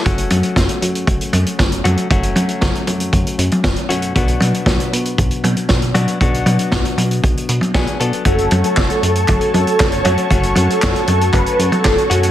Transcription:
<<
  \new Staff \with { instrumentName = "Analog synth pad" } { \time 4/4 \key fis \minor \tempo 4 = 117 r1 | r1 | r1 | r1 |
<fis' cis'' a'' cis'''>1~ | <fis' cis'' a'' cis'''>1 | }
  \new Staff \with { instrumentName = "Analog synth lead" } { \time 4/4 \key fis \minor r1 | r1 | r1 | r1 |
a'8. a'8 a'8 a'8. a'8. cis''8. | r8. a'8. a'8 b'8. a'8. fis'8 | }
  \new Staff \with { instrumentName = "Clean electric guitar" } { \time 4/4 \key fis \minor <fis a cis' fis'>2.~ <fis a cis' fis'>8 <fis a cis' fis'>8 | <fis a cis' fis'>2.~ <fis a cis' fis'>8 <b, fis a cis' fis'>8 | <b, fis b d' fis'>2.~ <b, fis b d' fis'>8 <b, fis b d' fis'>8 | <b, fis b d' fis'>2. <b, fis b d' gis'>8 <fis b d' a'>8 |
<fis a cis' fis'>2.~ <fis a cis' fis'>8 <fis a cis' fis'>8 | <fis a cis' fis'>2.~ <fis a cis' fis'>8 <b, fis a cis' fis'>8 | }
  \new Staff \with { instrumentName = "Analog synth bass" } { \clef bass \time 4/4 \key fis \minor fis,,8 fis,8 fis,,8 fis,8 fis,,8 fis,8 fis,,8 fis,8 | fis,,8 fis,8 fis,,8 fis,8 fis,,8 fis,8 fis,,8 fis,8 | b,,8 b,8 b,,8 b,8 b,,8 b,8 b,,8 b,8 | b,,8 b,8 b,,8 b,8 b,,8 b,8 b,,8 b,8 |
fis,,8 fis,8 fis,,8 fis,8 fis,,8 fis,8 fis,,8 fis,8 | fis,,8 fis,8 fis,,8 fis,8 fis,,8 fis,8 fis,,8 fis,8 | }
  \new DrumStaff \with { instrumentName = "Drums" } \drummode { \time 4/4 <hh bd>16 hh16 <hh tommh>16 hh16 <hh bd sn>16 hh16 hh16 hh16 <hh bd>16 hh16 <hh tommh>16 hh16 <hh bd sn>16 hh16 <hh tommh>16 hh16 | <hh bd>16 hh16 <hh tommh>16 hh16 <hh bd sn>16 hh16 <hh tommh>16 hh16 <hh bd>16 hh16 hh16 <hh tommh>16 <hh bd sn>16 hh16 hh16 hh16 | <hh bd>16 hh16 <hh tommh>16 hh16 <hh bd sn>16 hh16 hh16 hh16 <hh bd>16 hh16 <hh tommh>16 hh16 <hh bd sn>16 hh16 <hh tommh>16 hh16 | <hh bd>16 hh16 <hh tommh>16 hh16 <hh bd sn>16 hh16 <hh tommh>16 hh16 <hh bd>16 hh16 hh16 <hh tommh>16 <hh bd sn>16 hh16 hh16 hh16 |
<hh bd>16 hh16 <hh tommh>16 hh16 <hc hh bd sn>16 hh16 hh16 hh16 <hc hh bd>16 hh16 <hh tommh>16 hh16 <hc hh bd sn>16 hh16 <hh tommh>16 hh16 | <hh bd>16 hh16 <hh tommh>16 hh16 <hc hh bd sn>16 hh16 <hh tommh>16 hh16 <hc hh bd>16 hh16 hh16 <hh tommh>16 <hc hh bd sn>16 hh16 hh16 hh16 | }
>>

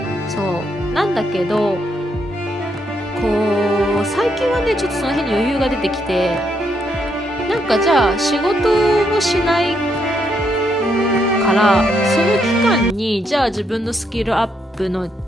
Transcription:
<<
  \new Staff \with { instrumentName = "Violin" } { \time 4/4 \key d \minor \tempo 4 = 113 e''4 d''2~ d''8 r8 | f''16 d''16 f''16 d''16 f''16 d''16 f''16 d''16 e''16 d''16 e''16 d''16 e''16 d''16 e''16 d''16 | cis''16 e''16 cis''16 e''16 cis''16 e''16 cis''16 e''16 cis''16 e''16 cis''16 e''16 cis''16 e''16 cis''16 e''16 | d''16 f''16 d''16 f''16 d''16 f''16 d''16 f''16 d''16 g''16 d''16 g''16 d''16 g''16 d''16 g''16 |
d''16 f''16 d''16 f''16 d''16 f''16 d''16 f''16 d''16 f''16 d''16 f''16 d''16 f''16 d''16 f''16 | \key g \dorian f''1 | }
  \new Staff \with { instrumentName = "Violin" } { \time 4/4 \key d \minor a'4 a'8 g'8 f'8 a'8 bes'4 | f'16 a'16 f'16 a'16 f'16 a'16 f'16 a'16 g'16 bes'16 g'16 bes'16 g'16 bes'16 g'16 bes'16 | g'16 a'16 g'16 a'16 g'16 a'16 g'16 a'16 g'16 a'16 g'16 a'16 g'16 a'16 g'16 a'16 | f'16 a'16 f'16 a'16 f'16 a'16 f'16 a'16 g'16 bes'16 g'16 bes'16 g'16 bes'16 g'16 bes'16 |
f'16 a'16 f'16 a'16 f'16 a'16 f'16 a'16 f'16 a'16 f'16 a'16 f'16 a'16 f'16 a'16 | \key g \dorian d''4 e''2 d''8 d''8 | }
  \new Staff \with { instrumentName = "Cello" } { \time 4/4 \key d \minor d2.~ d8 r8 | f'8 e'8 d'8 f'8 g'4 d'8 e'8~ | e'8 f'8 e'8 e'8 cis'8 d'8 e'4 | f'8 e'8 d'8 f'8 g'4 d'8 f'8~ |
f'8 g'8 f'8 f'8 d'8 e'8 a'4 | \key g \dorian g'4. d''8 c''4 bes'4 | }
  \new Staff \with { instrumentName = "Viola" } { \time 4/4 \key d \minor f'4 f'2~ f'8 r8 | d'1~ | d'1 | d'1~ |
d'1 | \key g \dorian bes4 a4 g4 bes4 | }
>>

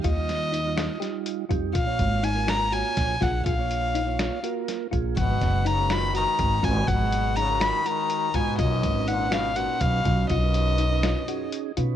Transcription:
<<
  \new Staff \with { instrumentName = "Violin" } { \time 7/8 \key bes \phrygian \tempo 4 = 123 ees''2 r4. | f''4 aes''8 bes''8 aes''4 ges''8 | f''2 r4. | ges''4 bes''8 ces'''8 bes''4 aes''8 |
ges''4 bes''8 ces'''8 bes''4 aes''8 | dis''4 fis''8 f''8 fis''8 f''4 | dis''2~ dis''8 r4 | }
  \new Staff \with { instrumentName = "Synth arpeggio sound" } { \time 7/8 \key bes \phrygian f'4 ees'8 f'8 g'4 f'8 | f'4 ees'8 f'8 ges'4 f'8 | f'4 ees'8 f'8 ges'4 f'8 | f4 ees'8 f'8 ges'4 f'8 |
f4 ees'8 f'8 ges'4 f'8 | f'4 dis'8 f'8 fis'4 f'8 | f'4 dis'8 f'8 fis'4 f'8 | }
  \new Staff \with { instrumentName = "Tonewheel organ" } { \time 7/8 \key bes \phrygian <g ees' g'>16 <g ees' f'>4 <g ees' f'>8. <g ees' f'>4 <g ees' g'>8 | r16 <bes f' des''>4 <bes f' bes'>8. <bes f' des''>4 <bes f' aes'>8~ | <bes f' aes'>16 <bes f' des''>4 <bes f' des''>8. <bes f' bes'>4 <bes f' aes'>8 | r16 <ges aes ces''>4 <aes ges' ces''>8. <aes ges' ces''>4 <aes ges' ces''>8~ |
<aes ges' ces''>16 <ges aes aes'>4 <aes ges' bes'>8. <aes ges' bes'>4 <aes ges' ces''>8 | r16 <cis' dis' b'>4 <cis' dis' b'>8. <cis' dis' b'>4 <cis' dis' fis'>8~ | <cis' dis' fis'>16 <cis' dis' b'>4 <cis' dis' b'>8. <cis' dis' aes'>4 <cis' dis' b'>8 | }
  \new Staff \with { instrumentName = "Trombone" } { \clef bass \time 7/8 \key bes \phrygian r2. r8 | r2. r8 | r2. r8 | ces4 des8 ees8 ees4 ces8 |
ces4 des8 ees8 ees4 ces8 | fis,4 bes,8 b,8 bes,8 b,4 | fis,2~ fis,8 r4 | }
  \new Staff \with { instrumentName = "Upright bass" } { \clef bass \time 7/8 \key bes \phrygian ees,2 r4 f,8 | bes,,8 aes,,2 bes,,8 bes,,8 | bes,,2 r4 bes,,8 | aes,,8 ges,,2 aes,,8 aes,,8 |
aes,,2 r4 aes,8 | b,,8 aes,,2 b,,8 b,,8 | b,,2 r4 b,8 | }
  \new DrumStaff \with { instrumentName = "Drums" } \drummode { \time 7/8 <hh bd>8 <hh sn>8 hh8 <hh sn>8 <hh sn>8 hh8 <hh bd>8 | <hh bd>8 <hh bd>8 hh8 <hh sn>8 hh8 <hh bd sn>8 <hh bd sn>8 | <hh bd>8 hh8 hh8 <hh sn>8 hh8 <hh sn>8 <hh bd>8 | <hh bd>8 <hh bd sn>8 hh8 <hh sn>8 hh8 <hh bd>8 <hh bd>8 |
<hh bd>8 hh8 hh8 <hh sn>8 hh8 hh8 <hh bd>8 | <hh bd>8 <hh bd>8 hh8 <hh sn>8 hh8 <hh bd>8 <hh bd>8 | <hh bd>8 hh8 hh8 <hh sn>8 hh8 hh8 hh8 | }
>>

